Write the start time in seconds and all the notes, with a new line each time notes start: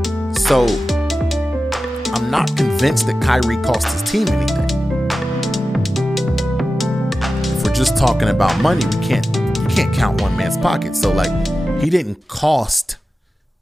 Already playing: E2
0.04 A3 A4, closed hi-hat
0.36 E1 G3 G4, cross-stick, closed hi-hat
0.47 clap
0.68 open hi-hat
0.78 E2
0.89 D2 D4 D5, closed hi-hat
1.10 E4 E5, closed hi-hat
1.21 D2
1.31 D4 D5, closed hi-hat
1.53 C4 C5
1.73 B3 B4, clap, closed hi-hat
1.84 cross-stick
2.05 C2 A3 A4, closed hi-hat
2.16 closed hi-hat
2.21 D2
2.37 D3
2.47 closed hi-hat
2.58 G3 G4, closed hi-hat
2.69 E2
2.79 A3 A4, closed hi-hat
2.90 A2
3.00 A3 A4, closed hi-hat
3.21 D2 G3 G4
3.42 A3 A4, closed hi-hat
3.53 F2
3.64 D2 E4 E5
3.74 D2, cross-stick, closed hi-hat
3.85 D4 D5, clap
3.95 A2
4.06 open hi-hat
4.27 C2 C3 D4 D5, closed hi-hat
4.48 E3 E4 E5, closed hi-hat
4.59 B1
4.69 G3 D4 D5, closed hi-hat
4.90 C4 E4 C5
5.01 E2
5.11 B3 B4 E5, clap, closed hi-hat
5.22 cross-stick
5.33 C4
5.43 A3 A4, closed hi-hat
5.54 G3, closed hi-hat
5.75 G2 E3
5.85 closed hi-hat
5.96 C3 G3 G4, closed hi-hat
6.17 E3 B3 B4, closed hi-hat
6.28 C2
6.38 G3 B3 B4, closed hi-hat
6.59 C3 G3 C4 G4
6.80 A3 A4 C5, closed hi-hat
7.01 C4
7.12 C2 G3 G4, cross-stick, closed hi-hat
7.23 G3, clap
7.44 E3, open hi-hat
7.54 C3
7.65 A1 A2 D4 D5, closed hi-hat
7.86 C3 E4 E5, closed hi-hat
7.97 A1
8.07 E3 D4 D5, closed hi-hat
8.28 A3 C4 C5
8.50 B3 E4 B4, clap, closed hi-hat
8.60 cross-stick
8.71 A3
8.81 G1 A3 A4, closed hi-hat
8.92 E3, closed hi-hat
8.97 A1
9.13 A2 C3
9.23 closed hi-hat
9.34 A2 G3 G4, closed hi-hat
9.44 B1
9.55 C3 A3 A4, closed hi-hat
9.66 E2
9.76 E3 A3 A4, closed hi-hat
9.97 A1 G3 A3 G4
10.18 A3 A4, kick, snare
10.40 E4 E5
10.61 D4 D5
11.03 E1 E3 D4 G4 D5 E5 B5, closed hi-hat, impact
11.24 G3 E4 E5, closed hi-hat
11.35 D1
11.45 B3 D4 D5, closed hi-hat
11.66 C4 D4 C5
11.77 G1